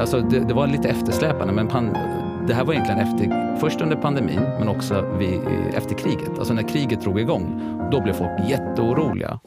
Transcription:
Already playing: D#2 A#2 F3 A#4
0.03 F4
0.22 A#3
0.40 F4
0.58 A#3
0.76 F3
0.94 A#3
1.11 F2 C5
1.30 C3
1.48 F3
1.69 F4
1.87 G#3
1.95 G#5
2.05 F4
2.23 G#3
2.40 F3
2.58 G#3
2.76 A#2 G5
2.95 A#3
3.13 F3
3.31 D4 F5
3.49 C4
3.67 D4
3.85 C4
4.03 F3
4.21 C4
4.37 C3 D#5
4.56 G#3
4.73 C4
4.91 G#3 C5
5.09 D#4
5.29 C4
5.46 D#4 G#4
5.66 C4
5.86 D#4
6.04 D#3 A#4
6.24 F3
6.44 A#3
6.64 F4
6.82 D#4
7.01 F4
7.22 D#4
7.41 A#3
7.60 D#4
7.79 F2 F5
7.93 F5 G#5
8.09 G#3 C4 C5
8.23 F5 G#5
8.36 F3 G#3 C4 F5
8.51 F5 G#5
8.66 G#3 C4 C5
8.79 F5 G#5
8.94 F3 G#3 C4 C6
9.08 F5 G#5

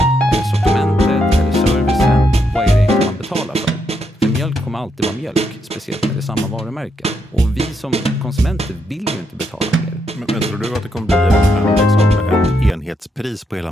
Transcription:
0.00 C3 A#5
0.21 G#5
0.31 G#2, kick, snare, hi-hat pedal
0.54 snare
0.63 G2 A#3 E4 G4 G#4 F#5, kick, snare
0.67 G5
0.98 F2 G#3 C4 D#4 G4, brush sweep, kick, snare
1.21 F5
1.31 D#2, kick, snare, hi-hat pedal
1.54 G#3 C4 D#4 F4, snare
1.66 C#2, kick, snare, hi-hat pedal
1.88 G5, snare
1.99 C2 G#3 C4 D#4 G4 G#5, brush sweep, kick, snare
2.33 A#1, kick, snare, hi-hat pedal
2.53 F5, muted upright bass stroke
2.66 G#1 D#5, kick, snare, hi-hat pedal
2.87 A#2 G#3 C4 C#4 G4, muted upright bass stroke, snare
3.01 snare
3.23 snare
3.34 snare, hi-hat pedal
3.55 snare
3.67 high tom
3.89 snare
4.01 snare
4.22 mid tom
4.34 floor tom, hi-hat pedal
4.56 floor tom
5.02 snare
5.35 snare, hi-hat pedal
5.70 snare
5.91 snare
6.03 mid tom
6.36 hi-hat pedal, mid tom
6.58 mid tom
7.04 snare
7.38 kick, hi-hat pedal
7.59 snare
7.93 snare
8.05 mid tom
8.38 kick, hi-hat pedal
8.59 snare
9.07 snare
9.40 snare, hi-hat pedal
9.61 snare
9.73 high tom
10.08 snare
10.28 mid tom
10.41 snare, hi-hat pedal
10.63 snare
10.75 floor tom
10.96 floor tom
11.09 F2 G#4 C5 F5, brush sweep, kick, snare
11.30 G#3 C4 D#4 C5 F5 G5, kick, crash
11.34 G#4
11.42 G2, hi-hat pedal
11.64 G#3 C4 D#4 G4 D#5
11.76 G#2 C5, kick, snare, hi-hat pedal
11.98 D#4 A4 C5, snare
12.10 F2, brush sweep, kick, snare
12.31 A3 C4 D#4 F#4 A4
12.43 C2, kick, snare
12.65 kick

